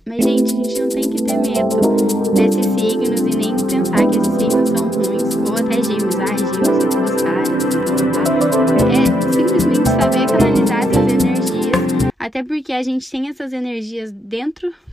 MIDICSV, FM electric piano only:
0, 0, Header, 1, 2, 480
1, 0, Start_track
1, 0, Key_signature, 0, "minor"
1, 0, Tempo, 535714
1, 195, Time_signature, 4, 2, 24, 8
1, 10843, End_track
2, 0, Start_track
2, 0, Title_t, "FM electric piano"
2, 0, Program_c, 0, 5
2, 169, Note_on_c, 0, 57, 70
2, 184, Note_on_c, 0, 60, 62
2, 197, Note_on_c, 0, 64, 62
2, 212, Note_on_c, 0, 67, 65
2, 226, Note_on_c, 0, 71, 77
2, 376, Control_c, 0, 64, 127
2, 1151, Note_off_c, 0, 71, 0
2, 1157, Note_on_c, 0, 79, 61
2, 1163, Note_on_c, 0, 76, 50
2, 1384, Note_off_c, 0, 79, 0
2, 1387, Note_off_c, 0, 76, 0
2, 1397, Note_on_c, 0, 76, 67
2, 1402, Note_on_c, 0, 72, 56
2, 1526, Note_off_c, 0, 72, 0
2, 1528, Note_off_c, 0, 76, 0
2, 1537, Note_on_c, 0, 72, 62
2, 1542, Note_on_c, 0, 69, 52
2, 1593, Note_off_c, 0, 57, 0
2, 1601, Note_off_c, 0, 60, 0
2, 1607, Note_off_c, 0, 64, 0
2, 1615, Note_off_c, 0, 67, 0
2, 1621, Note_on_c, 0, 56, 73
2, 1629, Note_on_c, 0, 60, 70
2, 1636, Note_on_c, 0, 63, 71
2, 1642, Note_on_c, 0, 66, 68
2, 1645, Control_c, 0, 64, 0
2, 1650, Note_on_c, 0, 70, 87
2, 1764, Note_off_c, 0, 72, 0
2, 1766, Note_off_c, 0, 69, 0
2, 1807, Control_c, 0, 64, 127
2, 2086, Note_on_c, 0, 55, 71
2, 2091, Note_off_c, 0, 60, 0
2, 2102, Note_on_c, 0, 60, 65
2, 2108, Note_off_c, 0, 56, 0
2, 2115, Note_off_c, 0, 63, 0
2, 2116, Note_on_c, 0, 62, 65
2, 2119, Note_off_c, 0, 66, 0
2, 2122, Note_off_c, 0, 70, 0
2, 2126, Control_c, 0, 64, 0
2, 2130, Note_on_c, 0, 65, 63
2, 2145, Note_on_c, 0, 69, 76
2, 2300, Control_c, 0, 64, 127
2, 3512, Note_off_c, 0, 55, 0
2, 3519, Note_off_c, 0, 60, 0
2, 3527, Note_off_c, 0, 62, 0
2, 3534, Note_off_c, 0, 65, 0
2, 3541, Note_off_c, 0, 69, 0
2, 3542, Note_on_c, 0, 56, 75
2, 3549, Note_on_c, 0, 59, 71
2, 3555, Note_on_c, 0, 62, 70
2, 3563, Note_on_c, 0, 64, 72
2, 3568, Control_c, 0, 64, 0
2, 3570, Note_on_c, 0, 71, 82
2, 3735, Control_c, 0, 64, 127
2, 4009, Note_on_c, 0, 57, 70
2, 4023, Note_on_c, 0, 60, 64
2, 4026, Note_off_c, 0, 64, 0
2, 4028, Note_off_c, 0, 56, 0
2, 4032, Note_off_c, 0, 59, 0
2, 4035, Note_off_c, 0, 62, 0
2, 4037, Note_on_c, 0, 64, 61
2, 4042, Note_off_c, 0, 71, 0
2, 4045, Control_c, 0, 64, 0
2, 4051, Note_on_c, 0, 67, 63
2, 4066, Note_on_c, 0, 71, 75
2, 4225, Control_c, 0, 64, 127
2, 5906, Note_off_c, 0, 57, 0
2, 5913, Note_off_c, 0, 60, 0
2, 5920, Note_off_c, 0, 64, 0
2, 5927, Note_off_c, 0, 67, 0
2, 5929, Note_on_c, 0, 60, 69
2, 5934, Note_off_c, 0, 71, 0
2, 5943, Note_on_c, 0, 62, 61
2, 5958, Note_on_c, 0, 64, 65
2, 5964, Control_c, 0, 64, 0
2, 5972, Note_on_c, 0, 67, 65
2, 5986, Note_on_c, 0, 71, 74
2, 6145, Control_c, 0, 64, 127
2, 7375, Note_off_c, 0, 67, 0
2, 7382, Note_off_c, 0, 71, 0
2, 7398, Note_on_c, 0, 76, 65
2, 7404, Note_on_c, 0, 72, 57
2, 7529, Note_off_c, 0, 76, 0
2, 7532, Note_off_c, 0, 72, 0
2, 7538, Note_on_c, 0, 74, 68
2, 7542, Note_on_c, 0, 71, 58
2, 7632, Note_off_c, 0, 74, 0
2, 7634, Note_off_c, 0, 71, 0
2, 7637, Note_on_c, 0, 72, 69
2, 7644, Note_on_c, 0, 69, 58
2, 7768, Note_off_c, 0, 72, 0
2, 7772, Note_off_c, 0, 69, 0
2, 7777, Note_on_c, 0, 71, 60
2, 7783, Note_on_c, 0, 67, 50
2, 7826, Note_off_c, 0, 60, 0
2, 7833, Note_off_c, 0, 62, 0
2, 7841, Note_off_c, 0, 64, 0
2, 7850, Note_on_c, 0, 57, 72
2, 7864, Note_on_c, 0, 60, 65
2, 7879, Note_on_c, 0, 64, 63
2, 7882, Note_off_c, 0, 67, 0
2, 7888, Control_c, 0, 64, 0
2, 7893, Note_on_c, 0, 67, 64
2, 7896, Note_off_c, 0, 71, 0
2, 7907, Note_on_c, 0, 71, 78
2, 8055, Control_c, 0, 64, 127
2, 8832, Note_off_c, 0, 71, 0
2, 8838, Note_on_c, 0, 79, 59
2, 8843, Note_on_c, 0, 76, 50
2, 8966, Note_off_c, 0, 76, 0
2, 8969, Note_off_c, 0, 79, 0
2, 8976, Note_on_c, 0, 76, 72
2, 8982, Note_on_c, 0, 72, 62
2, 9203, Note_off_c, 0, 76, 0
2, 9206, Note_off_c, 0, 72, 0
2, 9218, Note_on_c, 0, 72, 65
2, 9224, Note_on_c, 0, 69, 56
2, 9274, Note_off_c, 0, 57, 0
2, 9281, Note_off_c, 0, 60, 0
2, 9288, Note_off_c, 0, 64, 0
2, 9295, Note_off_c, 0, 67, 0
2, 9305, Note_on_c, 0, 56, 75
2, 9311, Note_on_c, 0, 60, 67
2, 9319, Note_on_c, 0, 63, 70
2, 9326, Note_on_c, 0, 66, 71
2, 9328, Control_c, 0, 64, 0
2, 9332, Note_on_c, 0, 70, 83
2, 9444, Note_off_c, 0, 72, 0
2, 9447, Note_off_c, 0, 69, 0
2, 9480, Control_c, 0, 64, 127
2, 9768, Note_on_c, 0, 55, 68
2, 9771, Note_off_c, 0, 60, 0
2, 9782, Note_on_c, 0, 60, 61
2, 9790, Note_off_c, 0, 56, 0
2, 9797, Note_off_c, 0, 63, 0
2, 9797, Note_on_c, 0, 62, 63
2, 9800, Note_off_c, 0, 66, 0
2, 9804, Note_off_c, 0, 70, 0
2, 9808, Control_c, 0, 64, 0
2, 9811, Note_on_c, 0, 65, 63
2, 9826, Note_on_c, 0, 69, 76
2, 9966, Control_c, 0, 64, 127
2, 10843, Note_off_c, 0, 55, 0
2, 10843, Note_off_c, 0, 60, 0
2, 10843, Note_off_c, 0, 62, 0
2, 10843, Note_off_c, 0, 65, 0
2, 10843, Note_off_c, 0, 69, 0
2, 10843, End_track
0, 0, End_of_file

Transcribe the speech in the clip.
Mas, gente, a gente não tem que ter medo desses signos e nem pensar que esses signos são ruins, ou até gêmeos. Ai, gêmeos é duas caras e blá blá blá é simplesmente saber canalizar essas energias, até porque a gente tem essas energias dentro